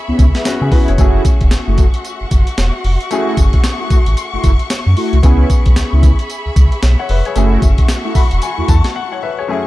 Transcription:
Already playing: B3 C#4 E4 G#4 E5 B5 C#6
0.08 C#2 B3 C#4 E4
0.19 C#2, kick, closed hi-hat, tambourine
0.35 B3 E4, snare, closed hi-hat
0.45 C#4 F#4, snare, closed hi-hat, tambourine
0.61 C#3 C#4 G#4
0.72 B3 C#4 E4 F#4 B4, kick, open hi-hat
0.88 F1 G#4 C#5, closed hi-hat
0.98 F#1 A3 C#4 E4 F#4 G#4 F#5 C#6, kick, closed hi-hat, tambourine
1.25 kick, closed hi-hat, tambourine
1.41 E1, kick, closed hi-hat
1.51 F#1, snare, closed hi-hat, tambourine
1.67 F#1 A3 E4 F#4
1.78 kick, closed hi-hat, tambourine
1.94 closed hi-hat
2.05 closed hi-hat, tambourine
2.21 F#1
2.31 F#1, kick, closed hi-hat, tambourine
2.47 closed hi-hat
2.58 E1, snare, closed hi-hat, tambourine
2.84 F1, open hi-hat
3.01 closed hi-hat
3.11 A3 C#4 E4 F#4 G#4, closed hi-hat, tambourine
3.37 F#1, kick, closed hi-hat, tambourine
3.53 kick, closed hi-hat
3.64 snare, closed hi-hat, tambourine
3.80 A3 E4 F#4
3.90 A1, kick, closed hi-hat, tambourine
4.06 A1, closed hi-hat
4.17 closed hi-hat, tambourine
4.33 F#1 A3 E4 F#4
4.44 F#1, kick, closed hi-hat, tambourine
4.59 closed hi-hat
4.70 snare, closed hi-hat, tambourine
4.86 F#2
4.97 A3 E4 F#4, open hi-hat
5.13 C2, closed hi-hat
5.23 C#2 B3 C#4 E4 G#4 E5 B5, kick, closed hi-hat, tambourine
5.50 kick, closed hi-hat, tambourine
5.66 B1, kick, closed hi-hat
5.76 C#2, snare, closed hi-hat, tambourine
5.92 C#2 B3 C#4 E4
6.03 kick, closed hi-hat, tambourine
6.19 closed hi-hat
6.30 closed hi-hat, tambourine
6.46 C#2
6.56 C#2, kick, closed hi-hat, tambourine
6.72 closed hi-hat
6.82 B1, snare, closed hi-hat, tambourine
6.99 C#5 F#5
7.09 F1 B4 E5, open hi-hat
7.25 G#4 C#5, closed hi-hat
7.35 F#1 A3 C#4 E4 F#4 G#4 F#5 C#6, closed hi-hat, tambourine
7.62 F#1, kick, closed hi-hat, tambourine
7.78 kick, closed hi-hat
7.89 snare, closed hi-hat, tambourine
8.04 A3 E4 F#4
8.15 E1 B5, kick, open hi-hat, tambourine
8.31 E1, closed hi-hat
8.42 G#5, closed hi-hat, tambourine
8.57 E2 A3 E4 F#4
8.68 E2 A5, kick, closed hi-hat, tambourine
8.84 snare, closed hi-hat
8.96 F#5
9.12 C#5 F#5
9.23 B4 E5
9.39 G#4 C#5
9.48 F#2 A3 C#4 E4 F#4 G#4 E5 F#5 C#6

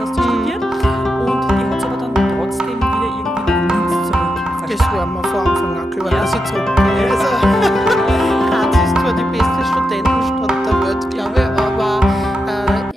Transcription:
Already playing: F3 C4 F4 A4
0.17 F4, calabash thump
0.28 calabash click
0.62 G4
0.72 calabash click
0.83 C3, calabash thump
0.94 calabash click
1.05 G4
1.16 calabash click
1.27 C4, calabash click
1.38 calabash click
1.49 G3, calabash thump, calabash click
1.61 calabash click
1.72 E4
1.83 calabash click
1.94 calabash click
2.16 G3, calabash thump, calabash click
2.49 calabash click
2.60 calabash click
2.81 C4, calabash thump, calabash click
2.93 calabash click
3.25 D4
3.37 calabash click
3.47 F3, calabash thump
3.70 C5, calabash click
3.91 F4
4.03 calabash click
4.13 C4, calabash thump, calabash click
4.36 C5
4.46 calabash click
4.58 calabash click
4.80 C4, calabash thump, calabash click
5.02 calabash click
5.24 G4, calabash click
5.45 F4, calabash thump
5.56 calabash click
6.00 calabash click
6.11 C3, calabash thump
6.22 G5
6.33 F5, calabash click
6.44 E5
6.55 D5
6.66 C5, calabash click
6.77 G3 D5, calabash thump, calabash click
6.88 E5
6.98 D5
7.09 C5, calabash click
7.20 B4, calabash click
7.31 C5
7.43 G3 B4, calabash thump, calabash click
7.53 A4
7.64 G4, calabash click
7.75 B4
7.86 A4, calabash click
7.97 G4
8.08 C4 F4, calabash thump
8.19 E4, calabash click
8.30 G4
8.41 F4
8.52 E4
8.62 D4, calabash click
8.73 F3, calabash thump
8.95 C5, calabash click
9.17 F4
9.29 calabash click
9.39 C4, calabash thump, calabash click
9.61 C5
9.73 calabash click
9.84 calabash click
10.05 C4, calabash thump, calabash click
10.28 calabash click
10.49 G4, calabash click
10.71 F4, calabash thump
10.82 calabash click
11.26 calabash click
11.36 C3, calabash thump
11.48 calabash click
11.58 G4, calabash click
11.80 C4
12.02 G3, calabash thump, calabash click
12.23 G4
12.35 calabash click
12.57 calabash click
12.67 G3, calabash thump, calabash click

